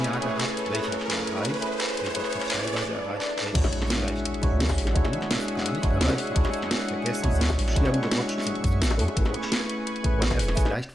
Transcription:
Already playing: A3 C#4 E4 G#4 B4 C#5, riser
0.04 closed hi-hat
0.13 closed hi-hat
0.20 A3 C#4 E4 G#4 B4, closed hi-hat
0.40 snare, closed hi-hat
0.48 closed hi-hat
0.57 closed hi-hat
0.66 closed hi-hat
0.73 A3 C#4 E4 G#4 B4, closed hi-hat
0.84 snare
0.92 closed hi-hat
1.01 snare
1.10 snare, closed hi-hat
1.27 closed hi-hat
1.45 closed hi-hat
1.54 closed hi-hat
1.61 A3 C#4 E4 G#4 B4, closed hi-hat
1.80 snare, closed hi-hat
1.89 closed hi-hat
1.97 closed hi-hat
2.06 snare, closed hi-hat
2.13 A3 C#4 E4 G#4 B4, closed hi-hat
2.24 snare
2.33 closed hi-hat
2.41 snare, closed hi-hat
2.50 snare, closed hi-hat
2.67 closed hi-hat
2.76 snare
2.85 swell
3.20 snare
3.29 high tom
3.38 snare
3.46 mid tom
3.54 D2 G#3 D4 E4 F#4 G#4 C#5 E5 F#5 C#6, kick, closed hi-hat, crash, impact
3.64 snare, high bongo
3.73 closed hi-hat
3.82 snare
3.90 snare, closed hi-hat
4.08 closed hi-hat
4.25 closed hi-hat
4.34 closed hi-hat
4.41 G#3 D4 E4 F#4 C#5, kick, closed hi-hat
4.52 D2
4.60 snare, closed hi-hat
4.69 kick, closed hi-hat, high bongo
4.78 A1, open hi-hat
4.87 snare, closed hi-hat
4.94 D2 G#3 D4 E4 F#4 C#5, kick, closed hi-hat
5.05 snare, high bongo
5.13 closed hi-hat
5.22 snare
5.31 snare, closed hi-hat
5.48 closed hi-hat
5.57 snare
5.66 closed hi-hat
5.75 closed hi-hat
5.82 A1 G#3 D4 E4 F#4 C#5, kick, closed hi-hat
5.92 F#2
6.01 D2, snare, closed hi-hat
6.09 closed hi-hat, high bongo
6.18 open hi-hat
6.27 closed hi-hat
6.34 D2 G#3 D4 E4 F#4 C#5, kick, closed hi-hat
6.45 snare, high bongo
6.53 closed hi-hat
6.62 snare
6.71 snare, closed hi-hat
6.88 closed hi-hat
7.06 closed hi-hat
7.15 closed hi-hat
7.22 G#3 D4 E4 F#4 C#5, kick, closed hi-hat
7.32 D2
7.41 snare, closed hi-hat
7.50 kick, closed hi-hat, high bongo
7.59 A1, open hi-hat
7.68 snare, closed hi-hat
7.75 D2 G#3 D4 E4 F#4 C#5, kick, closed hi-hat
7.85 snare, high bongo
7.94 closed hi-hat
8.03 snare
8.11 snare, closed hi-hat
8.29 closed hi-hat
8.38 snare
8.47 closed hi-hat
8.55 closed hi-hat
8.64 F#2, kick, closed hi-hat
8.81 A1, snare, closed hi-hat
8.90 closed hi-hat, high bongo
8.99 F#2, open hi-hat
9.08 closed hi-hat, high bongo
9.15 A1 A3 C#4 E4 G#4 B4 G#5, kick, closed hi-hat
9.25 snare, high bongo
9.34 closed hi-hat
9.43 snare
9.52 snare, closed hi-hat
9.69 closed hi-hat
9.87 closed hi-hat
9.96 closed hi-hat
10.03 A3 C#4 E4 G#4 B4, kick, closed hi-hat
10.13 A1
10.22 snare, closed hi-hat
10.31 kick, closed hi-hat, high bongo
10.39 E1, open hi-hat
10.48 snare, closed hi-hat
10.55 A1 A3 C#4 E4 G#4 B4, kick, closed hi-hat
10.65 snare, high bongo

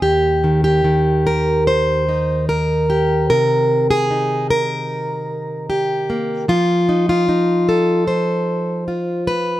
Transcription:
0.02 D#2 G4
0.44 D#3
0.64 G4
0.84 D#3
1.27 A#4
1.67 C5
2.08 D#4
2.49 A#4
2.90 G4
3.30 C3 A#4
3.91 G#4
4.11 D#4
4.50 A#4
5.70 G4
6.10 A#3
6.48 F3 F4
6.89 D#4
7.09 F4
7.29 D#4
7.69 A4
8.07 C5
8.88 F4
9.27 B4

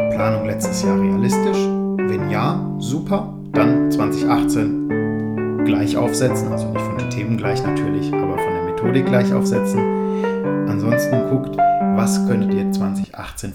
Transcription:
Already playing: A2 D3 D4 F#4 A4 D5
0.15 E3
0.20 C#5
0.62 F#3 C5
0.83 G3 G4 B4
1.32 A4
1.54 G4
1.99 F#4
2.18 D3 F4
3.54 D3 D4 F#4 A4 E5
4.02 F#4
4.21 D4
4.90 A2 A4
5.38 F#4
5.59 D4
6.06 A4
6.28 A2 E4 G4 C5
6.53 D5
6.75 E4 C5
6.96 B2 B4
7.43 C3 G4
7.64 D3 F#4
8.13 G4
8.35 E3 A4
8.84 F#3 F#4
9.05 G3 G4
9.55 B4
9.74 G4 A4
10.24 A#4
10.44 D3 B4
10.92 D5
11.13 G4 E5
11.59 F5
11.80 G3
12.29 B4
12.49 G4

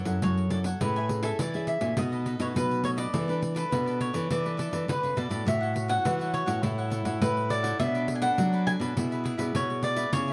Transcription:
Already playing: F#3
0.05 F#2 C#4 E4 A4 C#5 F#5, pandeiro
0.22 F#2 F#3 C#5, pandeiro
0.37 muted cavaquinho stroke, pandeiro
0.50 C#4 D4 E4 A4 C#5 D5 F#5, pandeiro
0.64 A4 C#5 F#5, pandeiro
0.80 A2 A3 C#4 E4 G#4 A4 B4 C#5 E5 G#5, pandeiro
0.96 C#5 E5 G#5, pandeiro
1.09 C#4 E4 G#4, muted cavaquinho stroke, pandeiro
1.23 A4 C#5 E5 G#5, pandeiro
1.39 E3 A4 C#5 D5 E5 G#5, pandeiro
1.54 C#4 E4 G#4 C#5 E5 G#5, pandeiro
1.67 E5, pandeiro
1.81 A#2 A3 D#4 F#4 C#5 E5 G#5, pandeiro
1.97 B2 D#4 A4 B4 D#5, pandeiro
2.12 A4 B4 D#5, pandeiro
2.26 D#4 A4 B4 D#5, pandeiro
2.39 B2 A3 D#4 F#4 A4 B4 C#5 D#5, pandeiro
2.55 B2 F#3 B4, pandeiro
2.71 muted cavaquinho stroke, pandeiro
2.83 A3 D#4 F#4 A4 B4 C#5 D#5, pandeiro
2.97 A4 B4 D5 D#5, pandeiro
3.13 E3 D4 E4 A4 B4 D5, pandeiro
3.28 D4 A4 B4 D5, pandeiro
3.41 muted cavaquinho stroke, pandeiro
3.55 A4 B4 D5, pandeiro
3.71 B2 D4 E4 A4 B4 D5, pandeiro
3.86 A4 B4 D5, pandeiro
4.01 C#5, pandeiro
4.13 E3 D4 A4 B4 D5, pandeiro
4.30 E3 E4 A4 B4 D5, pandeiro
4.44 D4 A4 B4 D5, pandeiro
4.57 E4 A4 B4 D5, pandeiro
4.71 E3 A4 B4 D5, pandeiro
4.88 B2 D3 D4 A4 B4, pandeiro
5.03 C#3, muted cavaquinho stroke, pandeiro
5.16 B2 E4 A4 B4 D5, pandeiro
5.30 A2 E4 F#4 A4 B4 C#5 D5, pandeiro
5.46 A2 A3 F#4 A4 C#5 E5 F#5, pandeiro
5.61 A4 C#5 F#5, pandeiro
5.74 E4 F#4 C#5, muted cavaquinho stroke, pandeiro
5.88 A4 C#5 F#5, pandeiro
6.05 E3 F#4 A4 C#5 F#5, pandeiro
6.19 E4 F#4 A4 C#5 F#5, pandeiro
6.34 C#5, pandeiro
6.46 A2 E4 F#4 A4 C#5 F#5, pandeiro
6.62 A2 A3 E4 A4 C#5 F#5, pandeiro
6.78 A4 C#5 F#5, pandeiro
6.90 E4 A4 C#5 F#5, pandeiro
7.05 A2 E4 F#4 A4 C#5 F#5, pandeiro
7.21 A2 A3 B4, pandeiro
7.36 muted cavaquinho stroke, pandeiro
7.49 E4 F#4 A4 C#5 D5 F#5, pandeiro
7.62 A4 C#5 F#5, pandeiro
7.79 B2 B3 D4 A4 B4 C#5 D5 E5, pandeiro
7.94 A4 B4 D5, pandeiro
8.08 muted cavaquinho stroke, pandeiro
8.15 G#5
8.22 D4 A4 B4 C#5 D5 F#5, pandeiro
8.38 F#3 D4 A4 B4 D5, pandeiro
8.53 A4 B4 D5, pandeiro
8.67 D4 A4 C#5 G#5, pandeiro
8.79 B2 A4 B4 D5, pandeiro
8.96 B2 B3 D4 E4 G#4 B4 D5 E5, pandeiro
9.11 G#4 B4 E5, pandeiro
9.24 D4 G#4 B4 E5, pandeiro
9.38 B2 E4 G#4 B4 D5 E5, pandeiro
9.55 B2 B3 C#5, pandeiro
9.69 E4 G#4 D5, muted cavaquinho stroke, pandeiro
9.82 D4 G#4 B4 D5 E5, pandeiro
9.96 G#4 B4 E5, pandeiro
10.12 C#3 B3 E4 G#4 A4 C#5 E5 G#5, pandeiro
10.28 G#5, pandeiro

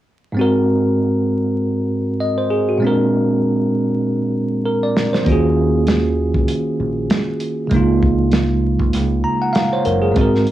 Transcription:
0.32 G#2 G#3
0.37 C4 F#4
0.41 A#4
2.20 D#5
2.38 C5
2.50 G#4
2.68 F#4
2.77 A#2 G#3
2.82 C4 D4
2.86 A#4
4.66 A#4
4.83 D5
4.97 snare
5.13 C5, snare
5.23 D#3 A#3 C#4, kick, closed hi-hat
5.27 D#2 F4 F#4
5.32 G#4
5.87 snare, closed hi-hat
6.35 C#2, kick
6.48 closed hi-hat
6.80 A#1
7.10 snare, closed hi-hat
7.40 closed hi-hat
7.67 C#3 G#3, closed hi-hat
7.71 C#2 A#3 D#4, kick
7.76 F4
8.03 kick
8.32 snare, closed hi-hat
8.80 C#2, kick
8.93 C#2, snare, closed hi-hat
9.24 A#5
9.42 F#5
9.53 F5, snare, closed hi-hat
9.73 C5 C#5
9.85 F#1 A#4, closed hi-hat
10.02 G#4
10.12 G#2 G#3, closed hi-hat
10.16 G#1 C4 F#4, kick
10.21 A#4
10.35 snare
10.47 closed hi-hat

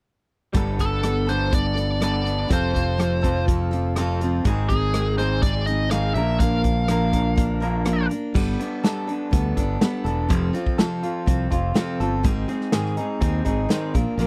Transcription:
0.53 G1 G3 B3 D4 A4, kick, closed hi-hat
0.78 B3 D4 A4, kick, closed hi-hat
1.03 G3 B3 D4 A4, cross-stick, closed hi-hat
1.26 B3 D4 A4 C5, closed hi-hat
1.31 G3
1.50 G3 B3 D4 A4, kick, closed hi-hat
1.55 D5
1.75 B3 D4 A4, closed hi-hat
2.00 G3 B3 D4 A4 D5, cross-stick, closed hi-hat
2.23 B3 D4 A4, closed hi-hat
2.48 F1 F2 C3 F3 C4 F4 A4, kick, closed hi-hat
2.53 C5
2.73 F3 C4 F4 A4, kick, closed hi-hat
2.97 F2 C3 F3 C4 F4 A4, cross-stick, closed hi-hat
3.21 F3 C4 F4 A4, kick, closed hi-hat
3.47 F3 C4 F4 A4, kick, closed hi-hat
3.71 F3 C4 F4 A4, closed hi-hat
3.96 F2 C3 F3 C4 F4 A4, cross-stick, closed hi-hat
4.21 F3 C4 F4 A4, closed hi-hat
4.45 G#1 G#2 D#3 G#3 C4 D#4 G#4, kick, closed hi-hat
4.69 G#3 C4 D#4 G#4, kick, closed hi-hat
4.93 G#2 D#3 G#3 C4 D#4 G#4, cross-stick, closed hi-hat
5.18 G#2 D#3 G#3 C4 D#4 G#4 C5, closed hi-hat
5.43 G#3 C4 D#4 G#4 D5, kick, closed hi-hat
5.66 C4 D#4 G#4 D#5, closed hi-hat
5.70 G#3
5.91 G#2 D#3 G#3 C4 D#4 G#4 F5, cross-stick, closed hi-hat
6.14 A#1 A#2 D3 F3 D4 A#4 E5, closed hi-hat
6.19 A#3
6.39 A#2 F3 A#3 D4 A#4 F5, kick, closed hi-hat
6.64 A#3 D4 A#4, kick, closed hi-hat
6.88 A#2 D3 F3 A#3 D4 A#4, cross-stick, closed hi-hat
7.12 A#3 D4 A#4, kick, closed hi-hat
7.36 F3 A#3 D4 A#4, kick, closed hi-hat
7.60 D3 F3 A#3 D4 A#4, closed hi-hat
7.64 A#2
7.85 A#2 F3 A#3 D4 A#4, cross-stick, closed hi-hat
8.09 A#3 D4 A#4, closed hi-hat
8.34 G1 G3 B3 D4 A4, kick, crash
8.59 B3 D4 A4, closed hi-hat
8.83 G3 B3 D4 A4, snare, closed hi-hat
9.07 B3 D4 A4, closed hi-hat
9.31 D2 G3 B3 D4 A4, kick, closed hi-hat
9.57 G1 B3 D4 A4, kick, closed hi-hat
9.81 G3 B3 D4 A4, snare, closed hi-hat
10.04 E1 B3 D4 A4, closed hi-hat
10.28 F1 F2 C3 F3 C4 F4 A4, kick, closed hi-hat
10.53 F3 C4 F4 A4, closed hi-hat
10.66 kick
10.78 F2 C3 F3 C4 F4 A4, snare, closed hi-hat
11.03 F3 C4 F4 A4, closed hi-hat
11.26 C2 F3 C4 F4 A4, kick, closed hi-hat
11.50 F1 F3 C4 F4 A4, kick, closed hi-hat
11.74 F2 C3 F3 C4 F4 A4, snare, closed hi-hat
12.00 G1 F3 C4 F4 A4, closed hi-hat
12.23 G#1 G#2 D#3 G#3 C4 D#4 G#4, kick, closed hi-hat
12.48 G#3 C4 D#4 G#4, closed hi-hat
12.61 snare
12.72 G#2 D#3 G#3 C4 D#4 G#4, snare, closed hi-hat
12.85 snare
12.97 G#3 C4 D#4 G#4, closed hi-hat
13.21 D#2 G#3 C4 D#4 G#4, kick, closed hi-hat
13.45 G#1 G#3 C4 D#4 G#4, kick, closed hi-hat
13.69 G#2 D#3 G#3 C4 D#4 G#4, snare, closed hi-hat
13.94 A#1 A#2 F3 A#3 D4 A#4, kick, closed hi-hat
14.18 A#1 A#2 D3 F3 A#3 D4 A#4, closed hi-hat

